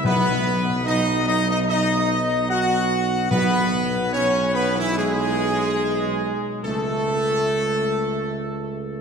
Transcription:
0.04 B1 B2 B3 B4
0.85 D#4 D#5
1.26 D#4 D#5
1.46 D#4 D#5
1.67 D#4 D#5
2.49 F#4 F#5
3.31 B1 B2 B3 B4
4.12 C#4 C#5
4.53 B3 B4
4.75 E3 E4
4.96 G#3 G#4
6.63 C#2 A3 A4

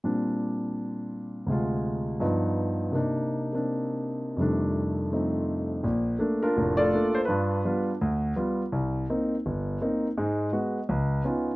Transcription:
0.04 A#2 G3 C4 D4
1.46 D2 C3 G#3
1.51 F4
2.20 G2 F3 B3 D#4
2.91 C3 A#3 D4
2.96 D#4
3.53 A#3 C4 D4
4.37 F2 C3 D#3 G3
4.41 A3 D4
5.12 F3 A3 C4 D#4
5.84 A#1
6.19 A3 A#3 D4
6.43 D4 F4 A#4
6.57 F1 A2
6.77 F4 A4 D5
6.94 A3 A#3 D4
7.15 C5
7.25 G2 D4 F4 B4
7.65 G3 B3 F4
8.01 D2
8.36 G3 B3 F4
8.72 C2
9.10 A#3 C4 D#4
9.46 G1
9.82 A#3 C4 D#4
10.17 G#2 G#3
10.52 G#3 B3 F#4
10.89 C#2
11.25 B3 C#4 D#4 F4

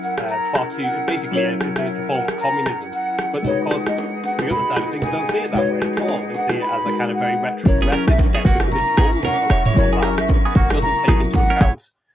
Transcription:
Already playing: F#3 C#4 E4 A#4 C#5 F#5
0.03 F#5, shaker
0.18 cross-stick, shaker
0.28 A#5, shaker
0.55 cross-stick, shaker
0.70 shaker
0.82 F#5, shaker
1.08 cross-stick, shaker
1.23 shaker
1.32 F#3 C#4 E4 C#5, shaker
1.37 A#4
1.60 cross-stick, shaker
1.76 E5, cross-stick, shaker
1.86 shaker
2.13 F#5, shaker
2.28 cross-stick, shaker
2.39 A#5, shaker
2.66 cross-stick, shaker
2.81 shaker
2.93 F#5, shaker
3.19 cross-stick, shaker
3.34 shaker
3.42 G#3 D#4 F#4 G#4 C#5 D#5, low conga, shaker
3.47 B4
3.71 cross-stick, low bongo, shaker
3.86 D#5, cross-stick, low bongo, shaker
3.97 high bongo, shaker
4.24 F#5, high bongo, shaker
4.39 cross-stick, low bongo, shaker
4.49 B5, low conga, shaker
4.76 cross-stick, low bongo, shaker
4.91 shaker
5.02 G#5, high bongo, low conga, shaker
5.29 cross-stick, shaker
5.44 shaker
5.53 G#3 D#4 F#4 C#5, low conga, shaker
5.58 B4
5.81 cross-stick, low bongo, shaker
5.97 D#5, cross-stick, low bongo, shaker
6.07 high bongo, shaker
6.34 F#5, high bongo, shaker
6.49 cross-stick, low bongo, shaker
6.62 B5
6.86 G#3 D#4 F#4 A#4
7.14 F#5
7.63 F#1 F#3 C#4 E4 A#4 C#5 E5 F#5 C#6, kick, low conga, shaker
7.68 A#4
7.82 B3 G#4
7.92 C#4 A#4, cross-stick, shaker
8.07 A#1 E5, cross-stick, shaker
8.18 kick, high bongo, shaker
8.35 B3 G#4
8.45 F#1 A#3 F#4 F#5, kick, high bongo, shaker
8.60 cross-stick, low bongo, shaker
8.70 A#5, low conga, shaker
8.97 G#1 B3 G#4, cross-stick, low bongo, shaker
9.12 shaker
9.23 C#4 A#4 F#5, high bongo, low conga, shaker
9.50 E1 E4 C#5, cross-stick, shaker
9.65 E4 C#5, mid tom, shaker
9.74 F#1 F#3 C#4 E4 C#5, low conga, shaker
9.79 A#4
9.93 B3 G#4
10.02 C#4 A#4, cross-stick, shaker
10.18 A#1 E5, cross-stick, shaker
10.28 kick, high bongo, shaker
10.45 B3 G#4
10.55 F#1 A#3 F#4 F#5, kick, high bongo, shaker
10.70 cross-stick, low bongo, shaker
10.81 A#5, low conga, shaker
11.07 G#1 F#3 B3 C#4 E4 G#4 A#4, cross-stick, low bongo, shaker
11.23 shaker
11.33 F#5, kick, high bongo, low conga, shaker
11.50 C#4 A#4
11.61 F#1 E4 C#5, kick, cross-stick, shaker

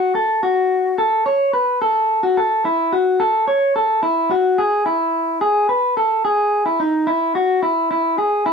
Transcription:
Already playing: F#4
0.15 A4
0.43 F#4
0.98 A4
1.26 C#5
1.53 B4
1.82 A4
2.23 F#4
2.37 A4
2.65 E4
2.93 F#4
3.20 A4
3.48 C#5
3.76 A4
4.03 E4
4.31 F#4
4.58 G#4
4.86 E4
5.41 G#4
5.69 B4
5.97 A4
6.25 G#4
6.66 E4
6.80 D#4
7.07 E4
7.35 F#4
7.63 E4
7.91 E4
8.18 G#4
8.46 E4

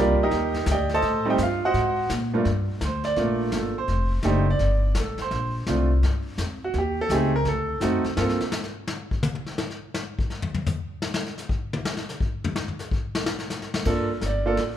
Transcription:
Already playing: C2 G3 A#3 D4 F4
0.00 G4 A#4 D5
0.20 D#4 G4 A#4 D#5, muted upright bass stroke
0.31 D#2, brush sweep, kick, snare
0.54 snare
0.66 D2, kick, snare, hi-hat pedal
0.71 G4 D5 D#5 G5
0.89 snare
0.94 A4 C5 D#5 A5
1.02 A2, brush sweep, kick, snare
1.25 G3 A3 C4 D#4
1.30 G4 C5 D#5 G5
1.38 G2, kick, snare, hi-hat pedal
1.43 F4 F5
1.65 F#4 C5 D#5 F#5
1.74 G#2, brush sweep, kick, snare
2.10 A#2, kick, snare, hi-hat pedal
2.34 G2 A3 A#3 D4 F4
2.45 G2, brush sweep, kick, snare
2.81 D2, kick, snare, hi-hat pedal
2.85 C5
3.04 D5, snare
3.16 A#1 A3 A#3 D4 F4, brush sweep, kick, snare
3.52 G1, kick, snare, hi-hat pedal
3.56 A4
3.78 C5
3.88 F1, brush sweep, kick, snare
4.23 F#1 A3 D4 D#4 G4, kick, snare, hi-hat pedal
4.27 C5
4.50 D5
4.59 G1, brush sweep, kick, snare
4.95 A1, kick, snare, hi-hat pedal
5.00 A4
5.18 C5, muted upright bass stroke, snare
5.31 A#1, brush sweep, kick, snare
5.66 C2 A3 C4 D4 F4, kick, snare, hi-hat pedal
6.03 G2, brush sweep, kick, snare
6.38 F2, kick, snare, hi-hat pedal
6.64 F#4
6.74 D#2, brush sweep, kick, snare
6.78 G4
7.01 A4
7.09 C#2 A3 C4 D#4 G4, kick, snare, hi-hat pedal
7.14 G#4
7.36 A#4
7.45 D2 A4, brush sweep, kick, snare
7.80 F#2 A3 C4 D#4 F#4, kick, snare, hi-hat pedal
8.04 muted upright bass stroke, snare
8.17 G2 A#3 C4 F4 A4, snare
8.29 snare
8.41 snare
8.52 snare, hi-hat pedal
8.63 snare
8.87 snare
9.11 kick
9.23 hi-hat pedal, high tom
9.35 high tom
9.46 snare
9.58 snare
9.70 snare
9.94 snare, hi-hat pedal
10.19 kick
10.30 snare
10.42 floor tom
10.54 floor tom
10.66 floor tom, hi-hat pedal
11.02 snare
11.14 snare
11.26 snare
11.38 snare, hi-hat pedal
11.49 kick
11.73 high tom
11.85 snare
11.97 snare
12.09 snare, hi-hat pedal
12.20 kick
12.44 floor tom
12.56 snare
12.68 floor tom
12.79 snare, hi-hat pedal
12.91 kick
13.15 snare
13.26 snare
13.39 snare
13.50 snare, hi-hat pedal
13.62 snare
13.74 snare
13.85 G2 A#3 D4 F4 A4, brush sweep, kick, snare, crash
14.21 G1, kick, snare, hi-hat pedal
14.26 D5
14.46 A#3 D4 F4 A4
14.57 A1, brush sweep, kick, snare

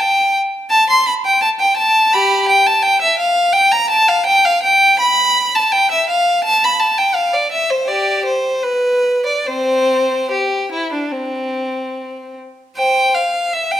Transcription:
0.00 G5
0.70 A5
0.90 C6
1.07 B5
1.25 G5
1.42 A5
1.60 G5
1.77 A5
2.12 G4 B5
2.48 G5
2.66 A5
2.83 G5
3.01 E5
3.19 F5
3.53 G5
3.72 A#5
3.90 A5
4.08 F5
4.26 G5
4.45 F5
4.63 G5
4.99 B5
5.55 A5
5.72 G5
5.91 E5
6.09 F5
6.44 A5
6.64 B5
6.79 A5
6.98 G5
7.15 F5
7.33 D5
7.51 E5
7.70 C5
7.87 G4 D5
8.25 C5
8.63 B4
9.26 D5
9.46 C4 C5
10.31 G4
10.72 E4
10.92 D4
11.12 C4
12.77 C5 G5
13.14 F5
13.53 E5
13.71 G5

